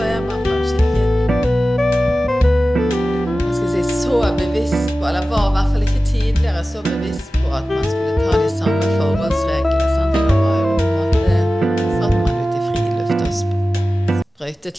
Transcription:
0.00 0.41 G1 medium
0.00 0.23 F3 soft
0.00 0.23 B3 soft
0.00 3.41 B3 medium
0.00 0.24 D4 soft
0.00 0.31 G4 medium
0.30 0.44 A4 medium
0.30 ride soft
0.45 0.91 D2 medium
0.45 0.80 G4 medium
0.45 kick soft
0.45 ride medium
0.79 1.28 A4 medium
0.79 kick medium
0.79 ride medium
0.93 1.40 A1 medium
0.93 hi-hat pedal medium
1.29 1.42 F3 soft
1.29 1.43 B3 medium
1.29 1.43 D4 soft
1.29 1.46 D5 medium
1.42 2.05 B1 medium
1.42 1.77 B4 medium
1.42 kick soft
1.42 ride soft
1.78 2.23 D5 medium
1.92 hi-hat pedal medium
1.92 ride medium
2.08 2.23 D2 medium
2.24 2.40 A1 medium
2.28 2.42 C5 medium
2.41 3.36 D2 medium
2.41 2.80 B4 medium
2.41 kick soft
2.41 ride soft
2.75 3.37 F3 medium
2.75 3.37 B3 medium
2.75 3.38 D4 medium
2.75 2.94 A4 medium
2.90 3.26 G4 medium
2.90 hi-hat pedal medium
2.90 ride medium
3.26 4.69 F4 medium
3.39 4.34 B1 medium
3.39 7.18 D4 medium
3.39 kick soft
3.39 ride soft
3.89 hi-hat pedal soft
3.89 ride medium
4.23 kick soft
4.23 ride soft
4.38 5.33 D2 medium
4.38 kick soft
4.38 ride soft
4.72 4.86 F3 soft
4.72 4.87 B3 medium
4.72 4.87 D4 medium
4.88 hi-hat pedal soft
4.88 ride medium
5.22 ride soft
5.37 6.31 G1 medium
5.37 kick soft
5.37 ride soft
5.87 hi-hat pedal soft
5.87 ride medium
6.20 ride soft
6.35 7.14 D2 medium
6.35 kick soft
6.35 ride medium
6.85 7.15 F3 soft
6.85 7.16 B3 soft
6.85 7.16 D4 soft
6.85 hi-hat pedal medium
6.85 ride medium
7.18 muted upright bass stroke soft
7.18 ride soft
7.34 7.79 C2 medium
7.34 9.27 E4 medium
7.34 kick soft
7.34 ride medium
7.69 7.86 G4 medium
7.82 8.28 G2 medium
7.82 8.19 A4 medium
7.82 hi-hat pedal soft
7.82 ride medium
8.17 8.33 A#4 medium
8.17 kick soft
8.32 9.11 G2 medium
8.32 8.48 A4 medium
8.32 kick soft
8.32 ride medium
8.66 9.27 G3 medium
8.66 9.28 A#3 medium
8.66 9.28 E4 medium
8.66 9.16 A#4 medium
8.81 hi-hat pedal medium
8.81 ride medium
9.14 9.29 C2 medium
9.14 9.29 E5 medium
9.30 10.25 C#2 medium
9.30 11.28 E4 medium
9.30 9.62 C#5 medium
9.30 kick soft
9.30 ride soft
9.64 10.15 E5 loud
9.79 hi-hat pedal soft
9.79 ride medium
10.13 10.76 G3 soft
10.13 10.76 A#3 soft
10.13 10.76 E4 medium
10.13 10.31 D#5 medium
10.13 snare soft
10.13 ride soft
10.29 10.75 G2 medium
10.29 10.65 C#5 medium
10.29 kick soft
10.29 ride medium
10.64 10.80 C5 medium
10.77 11.24 F#2 medium
10.77 11.13 A#4 medium
10.77 hi-hat pedal soft
10.77 ride medium
11.12 12.57 A4 medium
11.12 kick medium
11.12 ride medium
11.27 11.89 G2 medium
11.27 14.22 F4 medium
11.62 12.23 F3 medium
11.62 12.24 B3 medium
11.62 12.24 D4 medium
11.77 hi-hat pedal soft
11.77 ride medium
11.93 12.08 B2 medium
12.09 12.24 G#2 medium
12.09 ride soft
12.26 12.72 B2 medium
12.26 kick soft
12.26 ride medium
12.75 13.21 A2 medium
12.75 hi-hat pedal soft
12.75 ride medium
13.10 13.23 F3 soft
13.10 13.24 B3 soft
13.10 13.24 D4 medium
13.24 14.19 G2 medium
13.24 kick soft
13.24 ride soft
13.74 hi-hat pedal soft
13.74 ride medium
14.08 14.22 F3 soft
14.08 14.22 B3 medium
14.08 14.22 D4 medium
14.08 ride soft

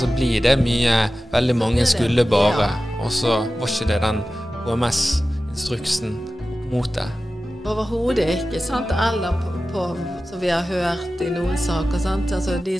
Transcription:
0.04 1.16 A1 medium
0.04 0.65 A2 medium
0.04 1.96 E4 medium
0.47 0.69 A3 soft
0.70 1.28 A3 medium
1.32 1.68 E2 medium
1.32 1.92 A2 medium
1.32 1.97 A3 soft
1.73 2.48 E2 medium
1.98 2.56 A3 medium
1.98 2.37 C#4 soft
2.39 2.58 C#4 soft
2.39 3.02 A4 loud
2.59 3.71 A1 loud
2.59 3.18 A2 medium
3.02 3.44 C#4 soft
3.02 3.23 F#4 medium
3.24 3.82 E3 medium
3.24 3.45 E4 medium
3.45 3.66 B3 medium
3.66 4.28 G3 medium
3.66 4.30 A3 loud
3.86 4.21 E2 loud
3.90 4.47 E2 medium
4.26 5.02 E2 medium
4.26 4.51 G3 soft
4.53 5.10 E3 medium
4.53 5.12 G3 medium
4.94 5.12 C#4 soft
5.12 6.23 D2 loud
5.12 5.73 D2 medium
5.56 6.40 F#4 soft
5.79 6.36 D3 medium
5.79 7.02 F#3 medium
6.18 7.42 C4 soft
6.39 6.74 A1 medium
6.39 6.98 A2 medium
6.39 7.46 F#4 medium
6.79 7.54 A1 medium
7.04 7.62 D3 medium
7.04 7.66 F#3 soft
7.44 7.63 C4 soft
7.44 8.08 A4 loud
7.65 8.75 A1 medium
7.65 8.24 A2 medium
8.06 8.50 C#4 medium
8.06 8.27 F#4 medium
8.28 8.87 E3 medium
8.28 8.49 E4 medium
8.50 8.71 B3 medium
8.70 8.91 G3 soft
8.70 9.35 A3 loud
8.91 9.26 E2 medium
8.91 9.49 E2 medium
8.91 10.15 G3 medium
9.31 10.06 E2 loud
9.54 9.94 B2 medium
9.94 10.17 C#3 medium
10.16 10.75 D2 medium
10.16 11.28 D2 medium
10.57 10.80 D4 soft
10.79 11.38 D3 medium
10.79 11.20 F#4 loud
11.20 11.43 F4 loud
11.39 11.78 A1 medium
11.39 12.00 A2 medium
11.44 12.05 D4 medium
11.82 12.57 A1 medium
11.82 12.47 C4 soft
12.04 12.63 D3 medium
12.04 12.63 D4 medium
12.47 12.63 C4 medium

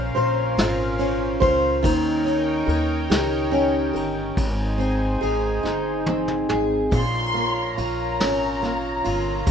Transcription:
0.00 0.12 A#1 loud
0.00 1.84 A#2 medium
0.00 0.98 C#4 medium
0.00 1.82 C#4 medium
0.00 1.82 A#4 medium
0.00 1.80 C5 medium
0.00 1.82 F5 medium
0.15 0.55 A#1 loud
0.15 1.39 C5 medium
0.15 ride medium
0.57 1.38 G#1 medium
0.57 1.92 F4 medium
0.57 snare loud
0.57 ride medium
0.99 2.24 C#4 medium
0.99 ride soft
1.40 1.82 C#2 loud
1.40 1.92 C5 medium
1.40 kick loud
1.40 ride medium
1.83 2.65 D#2 loud
1.83 5.33 D#3 medium
1.83 4.34 D#4 medium
1.83 4.34 A#4 medium
1.83 4.34 C#5 medium
1.83 4.35 G5 medium
1.83 kick loud
1.83 ride medium
2.24 3.50 C#4 medium
2.24 ride soft
2.67 3.08 D#2 loud
2.67 3.92 A#4 medium
2.67 ride medium
3.10 3.90 C#2 medium
3.10 4.45 G4 medium
3.10 snare loud
3.10 ride medium
3.51 4.45 C#4 medium
3.51 ride soft
3.93 4.34 G1 loud
3.93 4.45 A#4 medium
3.93 ride medium
4.37 5.18 G#1 loud
4.37 6.89 D#4 medium
4.37 6.90 G#4 medium
4.37 6.90 C5 medium
4.37 6.89 G#5 medium
4.37 kick loud
4.37 ride medium
4.78 6.06 C4 medium
4.78 ride soft
5.21 5.62 G#1 medium
5.21 6.48 G#4 medium
5.21 ride medium
5.63 6.45 G1 medium
5.63 7.00 D#4 medium
5.63 snare medium
6.06 7.01 C4 medium
6.06 high tom medium
6.28 mid tom medium
6.49 6.90 G#1 medium
6.49 7.00 G#4 medium
6.49 mid tom loud
6.91 7.73 A#1 loud
6.91 9.46 A#2 medium
6.91 9.45 F4 medium
6.91 9.45 A#4 medium
6.91 9.45 C#5 medium
6.91 9.45 A#5 medium
6.91 7.74 C6 loud
6.91 kick loud
6.91 ride medium
7.34 8.61 A#3 medium
7.34 ride soft
7.77 8.18 A#1 loud
7.77 9.04 F4 medium
7.77 9.47 A#5 medium
7.77 ride medium
8.20 9.02 G#1 medium
8.20 9.50 C#4 medium
8.20 snare loud
8.20 ride medium
8.62 9.50 A#3 medium
8.62 snare soft
8.62 ride soft
9.04 9.45 G1 loud
9.04 9.50 F4 medium
9.04 ride medium
9.46 9.50 F1 loud
9.46 9.50 F2 medium
9.46 kick loud
9.46 ride medium

